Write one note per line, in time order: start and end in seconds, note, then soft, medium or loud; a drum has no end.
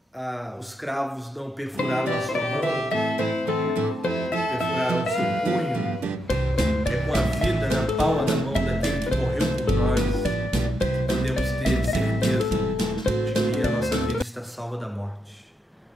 1.74 2.89 C2 medium
1.74 2.90 C3 soft
1.74 1.97 C3 medium
1.78 1.98 E3 soft
1.78 1.98 D4 medium
1.78 2.92 D4 soft
1.78 2.05 E4 medium
1.78 1.98 G4 medium
1.78 2.93 G4 soft
1.78 2.07 C5 medium
1.85 2.52 E5 medium
2.06 2.17 C3 medium
2.06 2.17 E3 medium
2.06 2.18 D4 medium
2.06 2.18 G4 medium
2.06 2.29 G4 medium
2.06 2.28 D5 medium
2.29 2.34 E4 medium
2.29 2.34 C5 medium
2.34 2.54 C3 medium
2.34 2.54 E3 medium
2.34 2.55 D4 medium
2.34 2.55 G4 medium
2.34 2.62 G4 medium
2.34 2.63 D5 medium
2.51 2.90 D3 soft
2.51 2.91 E4 soft
2.51 2.90 A4 soft
2.51 2.91 E5 medium
2.62 2.74 C3 medium
2.62 2.74 E3 medium
2.62 2.74 D4 medium
2.62 2.74 G4 medium
2.62 2.90 G4 medium
2.62 2.90 E5 medium
2.90 3.10 A2 soft
2.90 4.04 A2 medium
2.90 3.11 E3 medium
2.90 4.04 E3 medium
2.90 3.11 A3 medium
2.90 3.11 C4 medium
2.90 4.04 C4 medium
2.90 3.11 E4 medium
2.90 3.11 A4 medium
2.90 4.04 A4 soft
2.90 3.18 A4 medium
2.90 3.20 E5 loud
2.90 3.65 E5 medium
3.18 3.30 A2 medium
3.18 3.30 E3 medium
3.18 3.30 A3 medium
3.18 3.30 C4 medium
3.18 3.30 E4 medium
3.18 3.46 E4 medium
3.18 3.30 A4 medium
3.18 3.48 C5 medium
3.47 3.67 A2 medium
3.47 3.67 E3 medium
3.47 3.67 A3 medium
3.47 3.67 C4 medium
3.47 3.90 C4 medium
3.47 3.67 E4 medium
3.47 3.67 A4 medium
3.47 3.91 A4 medium
3.62 4.03 A3 soft
3.62 4.04 D4 soft
3.62 4.04 C5 soft
3.62 3.71 C7 soft
3.67 4.04 E5 soft
3.67 3.79 A6 medium
3.75 3.87 A2 medium
3.75 3.87 E3 medium
3.75 3.87 A3 medium
3.75 3.87 C4 medium
3.75 3.87 E4 medium
3.75 3.87 A4 medium
3.75 3.88 E6 soft
3.83 3.94 D6 medium
3.91 3.99 C6 medium
3.98 4.07 A5 medium
4.03 5.17 F2 soft
4.03 4.23 F3 soft
4.03 5.17 F3 soft
4.03 5.15 A3 soft
4.03 4.24 C4 medium
4.03 4.24 E4 medium
4.03 4.31 E4 medium
4.03 5.17 G4 soft
4.03 4.24 A4 medium
4.03 4.33 C5 medium
4.03 5.18 E5 medium
4.32 4.43 F3 medium
4.32 4.44 C4 medium
4.32 4.44 E4 medium
4.32 4.44 A4 medium
4.32 4.59 A4 medium
4.32 4.59 E5 medium
4.60 4.80 F3 soft
4.60 4.80 C4 medium
4.60 4.80 E4 medium
4.60 5.03 A4 medium
4.60 4.81 A4 medium
4.60 5.06 E5 medium
4.89 5.00 F3 medium
4.89 5.00 C4 medium
4.89 5.00 E4 medium
4.89 5.01 A4 medium
5.06 5.98 B4 medium
5.06 5.98 F5 medium
5.16 6.29 G2 soft
5.16 5.37 G2 medium
5.16 5.37 D3 medium
5.16 5.37 F3 medium
5.16 6.29 G3 medium
5.16 6.30 A3 soft
5.16 5.37 B3 medium
5.16 5.37 D4 medium
5.16 6.30 F4 soft
5.16 5.37 G4 medium
5.16 6.30 B4 medium
5.45 5.56 G2 medium
5.45 5.56 D3 medium
5.45 5.56 F3 medium
5.45 5.57 B3 medium
5.45 5.57 D4 medium
5.45 5.57 G4 medium
5.74 5.94 G2 soft
5.74 5.93 D3 soft
5.74 5.94 F3 soft
5.74 5.94 B3 medium
5.74 5.94 D4 medium
5.74 5.94 G4 soft
6.02 6.13 G2 medium
6.02 6.13 D3 medium
6.02 6.13 F3 medium
6.02 6.13 B3 medium
6.02 6.13 D4 medium
6.02 6.13 G4 medium
6.30 6.53 C2 medium
6.30 6.50 C3 medium
6.30 6.50 E3 medium
6.30 6.50 D4 medium
6.30 6.50 G4 medium
6.30 6.57 C5 medium
6.30 kick soft
6.30 ride medium
6.58 6.82 D2 medium
6.58 6.69 C3 medium
6.58 6.69 E3 medium
6.58 6.69 D4 medium
6.58 6.69 G4 medium
6.58 6.84 C5 medium
6.58 snare medium
6.58 hi-hat pedal medium
6.58 ride medium
6.85 7.10 C2 medium
6.85 7.06 C3 soft
6.85 7.06 E3 soft
6.85 7.06 D4 medium
6.85 7.06 G4 medium
6.85 7.13 D5 medium
6.85 kick soft
6.85 ride medium
7.14 7.38 B1 medium
7.14 7.25 C3 medium
7.14 7.26 E3 medium
7.14 7.26 D4 medium
7.14 7.26 G4 medium
7.14 7.40 E5 medium
7.14 snare medium
7.14 hi-hat pedal medium
7.14 ride medium
7.33 ride soft
7.41 7.88 A1 medium
7.41 7.62 E3 medium
7.41 7.62 A3 medium
7.41 7.62 C4 medium
7.41 7.62 E4 medium
7.41 7.63 A4 medium
7.41 7.71 E5 loud
7.41 kick soft
7.41 ride medium
7.70 7.82 E3 medium
7.70 7.82 A3 medium
7.70 7.82 C4 medium
7.70 7.82 E4 medium
7.70 7.82 A4 medium
7.70 7.87 C5 medium
7.70 snare medium
7.70 hi-hat pedal medium
7.70 ride medium
7.89 8.41 A4 medium
7.89 ride soft
7.98 8.45 E1 medium
7.98 8.18 E3 medium
7.98 8.19 A3 medium
7.98 8.19 C4 soft
7.98 8.19 E4 medium
7.98 8.19 A4 medium
7.98 kick soft
7.98 ride medium
8.16 8.26 C4 medium
8.16 8.26 E4 medium
8.16 8.26 A4 medium
8.16 8.26 C5 medium
8.27 8.38 E3 medium
8.27 8.39 A3 medium
8.27 8.39 C4 medium
8.27 8.39 E4 medium
8.27 8.39 A4 medium
8.27 snare medium
8.27 hi-hat pedal medium
8.27 ride medium
8.55 9.01 F1 medium
8.55 8.75 F3 medium
8.55 8.75 C4 medium
8.55 8.75 E4 medium
8.55 8.75 A4 medium
8.55 8.82 E5 loud
8.55 kick soft
8.55 ride medium
8.83 8.95 F3 medium
8.83 8.95 C4 medium
8.83 8.95 E4 medium
8.83 8.95 A4 medium
8.83 9.07 D5 medium
8.83 snare medium
8.83 hi-hat pedal medium
8.83 ride medium
9.01 ride soft
9.06 9.11 B4 medium
9.11 9.57 C2 medium
9.11 9.32 F3 medium
9.11 9.32 C4 medium
9.11 9.32 E4 medium
9.11 9.32 A4 medium
9.11 9.39 C5 medium
9.11 kick soft
9.11 ride medium
9.40 9.51 F3 medium
9.40 9.51 C4 medium
9.40 9.52 E4 medium
9.40 9.52 A4 medium
9.40 9.70 C5 medium
9.40 snare medium
9.40 hi-hat pedal soft
9.40 ride medium
9.58 ride soft
9.67 10.14 G1 medium
9.67 9.88 D3 medium
9.67 9.89 F3 medium
9.67 9.89 B3 medium
9.67 9.89 D4 medium
9.67 9.88 G4 medium
9.67 9.97 A4 medium
9.67 kick soft
9.67 ride medium
9.96 10.08 D3 medium
9.96 10.08 F3 medium
9.96 10.09 B3 medium
9.96 10.09 D4 medium
9.96 10.09 G4 medium
9.96 10.26 B4 medium
9.96 snare medium
9.96 hi-hat pedal medium
9.96 ride medium
10.13 10.23 D4 medium
10.13 10.23 F4 medium
10.13 10.24 G4 medium
10.13 10.24 B4 medium
10.25 10.49 A1 medium
10.25 10.45 D3 medium
10.25 10.45 F3 medium
10.25 10.45 B3 soft
10.25 10.45 D4 medium
10.25 10.45 G4 medium
10.25 10.68 D5 medium
10.25 kick soft
10.25 ride medium
10.53 10.77 B1 medium
10.53 10.64 D3 medium
10.53 10.65 F3 medium
10.53 10.65 B3 medium
10.53 10.65 D4 medium
10.53 10.65 G4 medium
10.53 snare medium
10.53 hi-hat pedal medium
10.53 ride medium
10.80 11.27 C2 medium
10.80 11.01 C3 medium
10.80 11.01 G3 medium
10.80 11.01 B3 medium
10.80 11.01 E4 medium
10.80 11.01 G4 medium
10.80 11.08 C5 medium
10.80 kick soft
10.80 ride medium
11.09 11.21 C3 medium
11.09 11.21 G3 medium
11.09 11.21 B3 medium
11.09 11.21 E4 medium
11.09 11.21 G4 medium
11.09 11.39 C5 medium
11.09 snare medium
11.09 hi-hat pedal medium
11.09 ride medium
11.27 ride soft
11.36 11.62 C2 medium
11.36 11.57 C3 soft
11.36 11.58 G3 soft
11.36 11.58 B3 medium
11.36 11.58 E4 medium
11.36 11.58 G4 medium
11.36 11.65 D5 medium
11.36 kick soft
11.36 ride medium
11.65 11.90 B1 medium
11.65 11.77 C3 medium
11.65 11.77 G3 medium
11.65 11.77 B3 medium
11.65 11.77 E4 medium
11.65 11.78 G4 medium
11.65 11.87 E5 medium
11.65 snare medium
11.65 hi-hat pedal medium
11.65 ride medium
11.84 11.93 D#5 medium
11.84 ride soft
11.93 12.40 A1 medium
11.93 12.14 E3 medium
11.93 12.14 G3 medium
11.93 12.36 C4 medium
11.93 12.14 C4 medium
11.93 12.37 E4 medium
11.93 12.14 E4 medium
11.93 12.37 G4 medium
11.93 12.14 A4 medium
11.93 12.37 A4 medium
11.93 12.23 E5 loud
11.93 kick soft
11.93 ride medium
12.22 12.34 E3 medium
12.22 12.34 G3 medium
12.22 12.34 C4 medium
12.22 12.34 E4 medium
12.22 12.34 A4 medium
12.22 12.40 C5 medium
12.22 snare medium
12.22 hi-hat pedal medium
12.22 ride medium
12.40 12.97 A4 medium
12.40 ride soft
12.51 12.97 E1 medium
12.51 12.71 E3 medium
12.51 12.71 G3 medium
12.51 12.71 C4 medium
12.51 12.71 E4 medium
12.51 12.71 A4 medium
12.51 kick soft
12.51 ride medium
12.79 12.90 E3 medium
12.79 12.90 G3 medium
12.79 12.91 C4 medium
12.79 12.91 E4 medium
12.79 12.91 A4 medium
12.79 snare medium
12.79 hi-hat pedal medium
12.79 ride medium
12.97 snare soft
13.06 13.53 A1 medium
13.06 13.27 D3 medium
13.06 13.27 A3 medium
13.06 13.28 C4 medium
13.06 13.27 F#4 medium
13.06 13.28 A4 medium
13.06 13.33 C5 loud
13.06 kick soft
13.06 ride medium
13.35 13.47 D3 medium
13.35 13.47 A3 medium
13.35 13.47 C4 medium
13.35 13.47 F#4 medium
13.35 13.47 A4 medium
13.35 13.65 C5 medium
13.35 snare medium
13.35 hi-hat pedal soft
13.35 ride medium
13.52 13.62 C4 medium
13.52 13.62 D4 medium
13.52 13.63 F#4 medium
13.52 13.63 A4 medium
13.52 ride medium
13.64 14.09 D2 medium
13.64 13.84 D3 medium
13.64 13.84 A3 medium
13.64 13.84 C4 medium
13.64 13.84 F#4 medium
13.64 13.84 A4 medium
13.64 13.82 D5 loud
13.64 kick soft
13.64 ride medium
13.82 13.93 C5 medium
13.92 14.04 D3 medium
13.92 14.04 A3 medium
13.92 14.04 C4 medium
13.92 14.04 F#4 medium
13.92 14.14 A4 medium
13.92 14.04 A4 medium
13.92 snare medium
13.92 hi-hat pedal soft
13.92 ride medium
14.10 ride soft
14.14 14.20 A#4 medium